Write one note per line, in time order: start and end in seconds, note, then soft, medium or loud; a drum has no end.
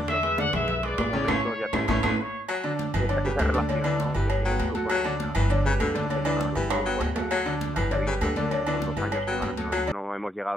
0.00 0.48 E2 medium
0.00 0.18 D3 medium
0.00 0.18 D4 medium
0.00 0.18 D5 loud
0.08 0.37 E5 loud
0.08 high bongo medium
0.08 high conga soft
0.08 high timbale medium
0.08 claves medium
0.23 0.35 G#3 medium
0.23 0.35 G#4 medium
0.23 0.36 B4 medium
0.23 high conga soft
0.23 high timbale medium
0.38 0.50 D3 medium
0.38 0.51 D4 medium
0.38 0.51 D5 medium
0.38 0.54 F#5 loud
0.38 high bongo medium
0.38 high conga medium
0.53 0.95 B1 loud
0.53 0.78 G#3 medium
0.53 0.78 G#4 medium
0.53 0.78 B4 medium
0.53 0.82 E5 medium
0.53 high conga soft
0.53 low conga medium
0.53 high timbale medium
0.53 claves medium
0.68 high bongo medium
0.68 high conga soft
0.68 low conga medium
0.83 1.08 G#3 medium
0.83 1.08 G#4 medium
0.83 1.08 B4 medium
0.83 1.29 D5 medium
0.83 high conga soft
0.83 high timbale medium
0.98 1.26 A1 medium
0.98 high bongo medium
0.98 low bongo medium
0.98 high conga medium
0.98 high timbale medium
0.98 low timbale medium
0.98 claves medium
1.13 1.26 C#3 medium
1.13 1.26 C#4 medium
1.13 1.26 C#5 medium
1.13 high conga medium
1.28 1.40 A1 loud
1.28 1.38 A3 loud
1.28 1.38 C#4 medium
1.28 1.38 E4 medium
1.28 1.74 C#5 loud
1.28 low bongo medium
1.28 high conga loud
1.28 high timbale loud
1.28 claves loud
1.73 1.85 A1 loud
1.73 1.83 A3 medium
1.73 1.83 C#4 medium
1.73 1.83 E4 medium
1.73 low bongo loud
1.73 high conga medium
1.73 high timbale loud
1.73 claves loud
1.88 2.00 A1 loud
1.88 1.98 A3 loud
1.88 1.98 C#4 loud
1.88 1.98 E4 loud
1.88 2.03 C#5 medium
1.88 low bongo loud
1.88 high conga loud
1.88 high timbale medium
1.88 claves medium
2.03 2.15 A1 medium
2.03 2.13 A3 loud
2.03 2.13 C#4 medium
2.03 2.13 E4 medium
2.03 2.19 B4 medium
2.03 low bongo medium
2.03 high conga medium
2.03 high timbale loud
2.03 claves loud
2.21 2.42 C#5 medium
2.49 2.73 F#3 medium
2.49 cowbell loud
2.49 high conga soft
2.49 low agogo loud
2.49 claves medium
2.64 2.89 D3 medium
2.64 2.89 D4 medium
2.64 2.89 D5 medium
2.64 high conga soft
2.64 low agogo medium
2.79 cowbell medium
2.79 high conga medium
2.94 3.36 G1 loud
2.94 3.10 E3 medium
2.94 3.07 G3 medium
2.94 3.07 G4 medium
2.94 3.07 B4 medium
2.94 cowbell medium
2.94 high conga soft
2.94 low conga medium
2.94 low agogo loud
2.94 claves medium
3.09 3.22 D3 medium
3.09 3.22 D4 medium
3.09 3.22 D5 medium
3.09 cowbell loud
3.09 high conga soft
3.09 low agogo medium
3.24 3.33 C#3 medium
3.24 3.49 G3 medium
3.24 3.49 G4 medium
3.24 3.50 B4 medium
3.24 high conga soft
3.39 4.09 D2 loud
3.39 3.63 D3 medium
3.39 cowbell medium
3.39 high conga medium
3.39 low timbale medium
3.39 low agogo loud
3.39 claves medium
3.54 3.67 D3 medium
3.54 3.67 D4 medium
3.54 3.67 D5 medium
3.54 cowbell medium
3.54 high conga medium
3.69 3.82 D3 medium
3.69 3.82 D4 medium
3.69 3.82 D5 medium
3.69 cowbell loud
3.69 high conga soft
3.69 low agogo medium
3.84 4.09 D3 medium
3.84 4.01 E3 medium
3.84 4.09 D4 medium
3.84 4.09 D5 medium
3.84 high conga soft
3.84 low agogo loud
3.84 claves medium
4.00 cowbell medium
4.00 high conga medium
4.14 4.57 G1 medium
4.14 4.31 E3 medium
4.14 4.39 G3 medium
4.14 4.40 G4 medium
4.14 4.40 B4 medium
4.14 high conga soft
4.14 low agogo medium
4.30 cowbell loud
4.30 high conga soft
4.30 low agogo loud
4.30 claves medium
4.45 4.69 F#3 medium
4.45 4.70 B3 medium
4.45 4.70 B4 medium
4.45 4.70 G5 medium
4.45 high conga soft
4.60 5.30 D2 medium
4.60 cowbell medium
4.60 high conga medium
4.60 low timbale medium
4.60 low agogo medium
4.75 4.99 F#3 medium
4.75 5.00 F#4 medium
4.75 5.00 A4 medium
4.75 cowbell medium
4.75 high conga medium
4.89 5.14 F#3 medium
4.89 cowbell medium
4.89 high conga soft
4.89 low agogo loud
4.89 claves medium
5.04 5.30 D3 medium
5.04 5.30 D4 medium
5.04 5.30 D5 loud
5.04 high conga soft
5.04 low agogo medium
5.20 cowbell medium
5.20 high conga medium
5.35 5.77 G1 loud
5.35 5.51 E3 medium
5.35 5.47 G3 medium
5.35 5.48 G4 medium
5.35 5.48 B4 medium
5.35 cowbell medium
5.35 high conga soft
5.35 low conga medium
5.35 low agogo loud
5.35 claves medium
5.50 5.62 D3 medium
5.50 5.62 D4 medium
5.50 5.63 D5 medium
5.50 cowbell loud
5.50 high conga soft
5.50 low agogo medium
5.65 5.73 C#3 medium
5.65 5.90 G3 medium
5.65 5.90 G4 medium
5.65 5.90 B4 medium
5.65 high conga soft
5.80 6.50 D2 medium
5.80 6.04 D3 medium
5.80 cowbell medium
5.80 high conga medium
5.80 low timbale medium
5.80 low agogo loud
5.80 claves medium
5.95 6.07 D3 medium
5.95 6.07 D4 medium
5.95 6.08 D5 medium
5.95 cowbell medium
5.95 high conga medium
6.10 6.22 D3 medium
6.10 6.23 D4 medium
6.10 6.23 D5 medium
6.10 cowbell loud
6.10 high conga soft
6.10 low agogo medium
6.25 6.50 D3 medium
6.25 6.41 E3 medium
6.25 6.50 D4 medium
6.25 6.50 D5 loud
6.25 high conga soft
6.25 low agogo loud
6.25 claves medium
6.41 cowbell medium
6.41 high conga medium
6.55 6.98 G1 medium
6.55 6.72 E3 medium
6.55 6.80 G3 medium
6.55 6.80 G4 medium
6.55 6.80 B4 medium
6.55 high conga soft
6.55 low agogo medium
6.70 cowbell loud
6.70 high conga soft
6.70 high timbale loud
6.70 low agogo loud
6.70 claves medium
6.85 7.09 F#3 medium
6.85 7.10 B3 medium
6.85 7.11 B4 medium
6.85 7.10 G5 medium
6.85 high conga soft
6.85 high timbale medium
7.01 7.71 D2 medium
7.01 cowbell medium
7.01 high conga medium
7.01 low timbale medium
7.01 low agogo medium
7.16 7.41 F#3 medium
7.16 7.41 F#4 medium
7.16 7.41 A4 medium
7.16 cowbell medium
7.16 high conga medium
7.16 low timbale loud
7.31 7.55 F#3 medium
7.31 cowbell loud
7.31 high conga soft
7.31 low agogo loud
7.31 claves medium
7.46 7.71 D3 medium
7.46 7.71 D4 medium
7.46 7.71 D5 medium
7.46 high conga soft
7.46 low agogo medium
7.61 cowbell medium
7.61 high conga loud
7.76 8.18 G1 medium
7.76 7.92 E3 medium
7.76 7.88 G3 medium
7.76 7.89 G4 medium
7.76 7.89 B4 medium
7.76 cowbell medium
7.76 high conga soft
7.76 low conga medium
7.76 low agogo loud
7.76 claves medium
7.91 8.04 D3 medium
7.91 8.04 D4 medium
7.91 8.04 D5 medium
7.91 cowbell loud
7.91 high conga soft
7.91 low agogo medium
8.06 8.15 C#3 medium
8.06 8.31 G3 medium
8.06 8.31 G4 medium
8.06 8.31 B4 medium
8.06 high conga soft
8.21 8.91 D2 medium
8.21 8.46 D3 medium
8.21 cowbell medium
8.21 high conga medium
8.21 low agogo loud
8.21 claves medium
8.36 8.49 D3 loud
8.36 8.49 D4 medium
8.36 8.49 D5 medium
8.36 cowbell medium
8.36 high conga medium
8.51 8.64 D3 medium
8.51 8.64 D4 medium
8.51 8.64 D5 medium
8.51 cowbell loud
8.51 high conga soft
8.51 low agogo medium
8.67 8.92 D3 medium
8.67 8.83 E3 medium
8.67 8.92 D4 medium
8.67 8.92 D5 loud
8.67 high conga soft
8.67 low agogo loud
8.67 claves medium
8.82 cowbell medium
8.82 high conga loud
8.97 9.39 G1 loud
8.97 9.12 E3 medium
8.97 9.22 G3 medium
8.97 9.22 G4 medium
8.97 9.22 B4 medium
8.97 high conga soft
8.97 low agogo loud
9.12 cowbell loud
9.12 high conga soft
9.12 low agogo loud
9.12 claves medium
9.27 9.51 F#3 medium
9.27 9.52 B3 medium
9.27 9.52 B4 medium
9.27 9.52 G5 medium
9.27 high conga soft
9.42 9.92 D2 medium
9.42 cowbell medium
9.42 high conga medium
9.42 low agogo medium
9.57 9.82 F#3 medium
9.57 9.82 F#4 medium
9.57 9.82 A4 medium
9.57 cowbell medium
9.57 high conga medium
9.72 9.92 F#3 loud
9.72 cowbell loud
9.72 high conga soft
9.72 low agogo loud
9.72 claves medium
9.87 9.92 D3 loud
9.87 9.92 D4 medium
9.87 9.92 D5 medium
9.87 high conga soft
9.87 low agogo medium